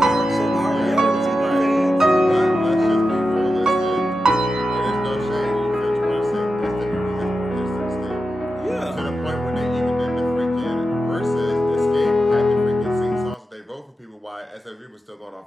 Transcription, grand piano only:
X:1
M:4/4
L:1/16
Q:1/4=54
K:E
V:1 name="Grand piano"
[Bb]4 [cc']4 [dd']6 [cc']2 | [Bb]12- [Bb]2 z2 | z16 |]
V:2 name="Grand piano" clef=bass
A,,, A,, F, A, C F C F, A,,, A,, F, A, C F C F, | B,,, B,, G, B,, E G E G, B,,, F,, F, B, D F D F, | E,, B,, G, B, E B, G, B,, B, E B, G, B,, G, B,, G, |]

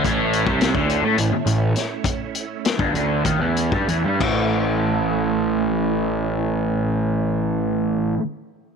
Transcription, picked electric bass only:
X:1
M:7/8
L:1/16
Q:1/4=91
K:A
V:1 name="Picked electric bass" clef=bass
A,,,3 =C,,2 D,,2 A,, A,,, z A,,,2 z2 | z4 z =G,,, D,,2 ^D,, E,,2 =G,, E,, G,, | A,,,12- A,,,2- | A,,,12- A,,,2 |]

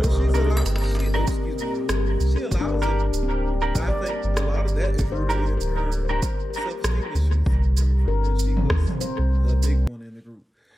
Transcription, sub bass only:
X:1
M:4/4
L:1/16
Q:"Swing 16ths" 1/4=97
K:Cdor
V:1 name="Sub bass" clef=bass
C,,4 G,,,4 z4 G,,,2 C,, z | G,,,4 D,,,4 B,,, z2 G,,,4- G,,, | G,,,4 D,,,4 z4 B,,, z D,,2 | C,,4 G,,,4 E,, z2 C,,4- C,, |]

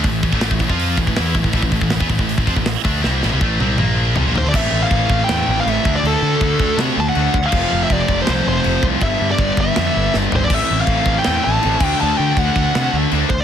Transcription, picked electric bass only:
X:1
M:4/4
L:1/16
Q:1/4=161
K:Am
V:1 name="Picked electric bass" clef=bass
A,,,2 A,,, A,,,2 A,,, A,,, F,,3 A,,, A,,, E,,2 A,,, A,,, | A,,, A,,, A,,, A,,, A,,, E,, A,,, A,,,2 A,,, F,, A,,,2 z D,,2 | C,,2 A,,, C,, A,,,2 C,,2 _B,,,4 C,, B,,, ^D,, =D,, | A,,,2 A,,,2 A,,,2 A,,,2 E,,2 A,,,2 A,,,2 D,,2 |
D,,2 D,2 D,,2 D,,2 C,2 D,,2 D,,2 D,,2 | F,,,2 F,,,2 F,,,2 F,,,2 C,,2 F,,,2 F,,,2 C,,2 | G,,,2 G,,2 G,,,2 G,,,2 F,,2 G,,,2 G,,,2 ^G,,,2 | A,,,2 A,,,2 A,,,2 A,,,2 E,,2 A,,,2 A,,,2 D,,2 |
D,,2 D,2 D,,2 D,,2 C,2 D,,2 D,,2 D,,2 |]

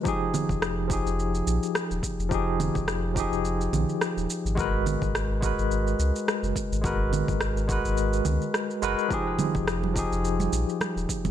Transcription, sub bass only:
X:1
M:4/4
L:1/16
Q:"Swing 16ths" 1/4=106
K:Fm
V:1 name="Sub bass" clef=bass
z3 F,,,4 F,,,3 B,,, z2 E,,, z F,,,- | F,,,3 F,,,4 F,,,3 B,,, z2 E,,, z A,,,- | A,,,3 A,,,4 A,,,3 D,, z2 _G,,, z A,,,- | A,,,3 A,,,4 A,,,3 D,, z3 _G,,, z |
z3 F,,,4 F,,,3 B,,, z2 E,,, z F,,, |]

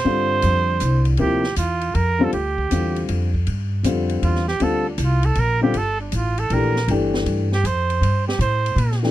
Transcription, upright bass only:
X:1
M:3/4
L:1/8
Q:"Swing" 1/4=158
K:Gdor
V:1 name="Upright bass" clef=bass
G,,2 F,,2 C,,2 | D,,2 E,,2 F,,2 | D,,2 E,,2 F,,2 | G,,2 F,,2 E,,2 |
D,,2 C,,2 B,,,2 | G,,,2 A,,,2 B,,,2 | G,,,2 G,,2 F,,2 | G,,2 A,,2 B,,2 |]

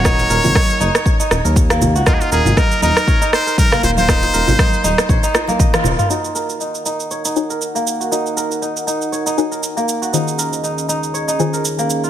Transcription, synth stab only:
X:1
M:4/4
L:1/8
Q:"Swing 16ths" 1/4=119
K:Ebdor
V:1 name="Synth stab"
z8 | z8 | z8 | [EGBdg]4- [EGBdg] [EGBda]3 |
[EGBdg]4- [EGBdg] [EGBda]3 | [E,DFAcf]4- [E,DFAcf] [E,DFAca]3 |]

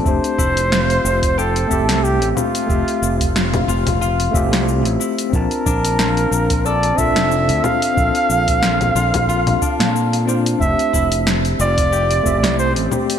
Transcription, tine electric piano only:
X:1
M:4/4
L:1/8
Q:"Swing 16ths" 1/4=91
K:F
V:1 name="Tine electric piano"
[A,CGe]4- [A,CGe] [A,CGe]3 | [A,CGe]4- [A,CGe] [A,CGe]3 | [CDFa]4- [CDFa] [CDFA]3 | [CDFA]4- [CDFA] z2 [CDFc] |
[A,CGe]4- [A,CGe] [A,CGe]3 |]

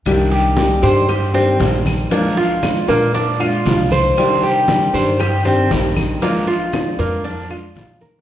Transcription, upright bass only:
X:1
M:4/4
L:1/8
Q:1/4=117
K:Cm
V:1 name="Upright bass" clef=bass
C,,3 G,,3 B,,,2 | z3 B,,3 C,,2 | z3 G,,3 B,,,2 | z3 F,,3 B,,,2 |]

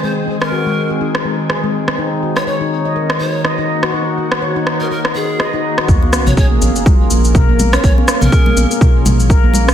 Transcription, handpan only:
X:1
M:4/4
L:1/16
Q:"Swing 16ths" 1/4=123
K:Bbm
V:1 name="Handpan"
A, z C z G A, z A E z A, z A A, z C | E z G z d E z e B z E z e E z G | E z G z d E z e B z E z e E z G | B, z D z A B, z B F z B, z B B, z D |
B, z D z A B, z B F z B, z B B, z D |]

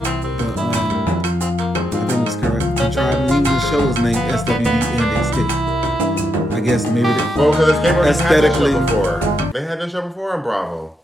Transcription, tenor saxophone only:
X:1
M:4/4
L:1/8
Q:1/4=177
K:Cphr
V:1 name="Tenor saxophone"
C C2 =E E3 z | C B, C C E z3 | D D2 F F3 z | =B, =A, B, B,2 =D2 =E- |
=E6 z2 | z G2 E E3 F- | F4- F z3 |]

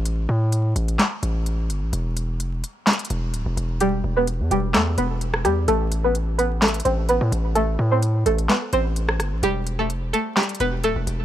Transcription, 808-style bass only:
X:1
M:4/4
L:1/16
Q:1/4=128
K:Em
V:1 name="808-style bass" clef=bass
A,,,2 A,,4 A,,,2 z2 A,,,4 G,,, A,,, | E,,,4 =F,,, E,,, z4 E,,,2 D,,, E,,, E,,,2- | E,,,2 E,,,3 E,, E,,,2 E,,2 E,,,4 E,,2 | A,,,8- A,,,2 A,,,3 A,, A,,,2- |
A,,,2 A,,4 A,,,2 z2 A,,,4 G,,, A,,, | E,,,4 =F,,, E,,, z4 E,,,2 D,,, E,,, E,,,2 |]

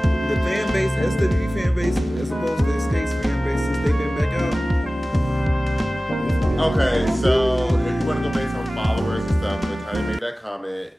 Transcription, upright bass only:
X:1
M:4/4
L:1/16
Q:"Swing 16ths" 1/4=94
K:Bb
V:1 name="Upright bass" clef=bass
D,,4 C,,3 z A,,,2 _C,,2 D,,4 | _D,,4 C,,4 D,,2 C,,2 D,,4 | C,,4 G,,,4 F,,,2 _G,,,2 _C,,4 | B,,,4 A,,,4 G,,,2 E,,2 D,,2 _D,,2 |]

